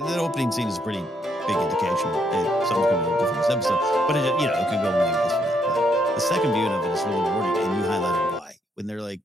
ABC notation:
X:1
M:4/4
L:1/16
Q:"Swing" 1/4=200
K:Cmix
V:1 name="Marimba"
E12 z4 | d2 c2 A2 B2 c2 A2 G2 A2 | G4 B2 z2 B2 d4 z2 | c2 A2 c2 d2 c2 e2 f2 e2 |
d3/2 e/2 f2 d2 e2 d2 c2 B2 c2 | d2 c2 A2 B2 c4 G2 A2 | G2 F2 A2 G2 A2 c4 z2 |]
V:2 name="Mandolin"
z16 | d2 c2 A2 B2 c2 A2 G2 A2 | G2 F2 B2 A2 B2 d4 z2 | c2 A2 c2 d2 c2 e2 f2 e2 |
d2 f2 d2 e2 d2 c2 B2 c2 | d2 c2 A2 B2 c2 A2 G2 A2 | G2 F2 A2 G2 A2 c4 z2 |]
V:3 name="Accordion"
E12 z4 | d2 c2 A2 B2 c2 A2 G2 A2 | G2 F2 B2 A2 B2 d4 z2 | c2 A2 c2 d2 c2 e2 f2 e2 |
d2 f2 d2 e2 d2 c2 B2 c2 | d2 c2 A2 B2 c2 A2 G2 A2 | G2 F2 A2 G2 A2 c4 z2 |]
V:4 name="Bouzouki"
[G,,E,CE]8 [G,,E,CE]4 [G,,E,CE]4 | [G,,E,CE]2 [E,CE]2 [G,,E,CE]2 [E,CE]2 [G,,E,CE]2 [E,CE]2 [G,,E,CE]2 [E,CE]2 | [B,,D,B,F]2 [D,B,F]2 [B,,D,B,F]2 [D,B,F]2 [B,,D,B,F]2 [D,B,F]2 [B,,D,B,F]2 [D,B,F]2 | [A,,F,CF]2 [F,CF]2 [A,,F,CF]2 [F,CF]2 [A,,F,CF]2 [F,CF]2 [A,,F,CF]2 [F,CF]2 |
[B,,D,B,F]2 [D,B,F]2 [B,,D,B,F]2 [D,B,F]2 [B,,D,B,F]2 [D,B,F]2 [B,,D,B,F]2 [D,B,F]2 | [G,,E,CE]2 [E,CE]2 [G,,E,CE]2 [E,CE]2 [G,,E,CE]2 [E,CE]2 [G,,E,CE]2 [E,CE]2 | [A,,F,CF]2 [F,CF]2 [A,,F,CF]2 [F,CF]2 [A,,F,CF]2 [F,CF]2 [A,,F,CF]2 [F,CF]2 |]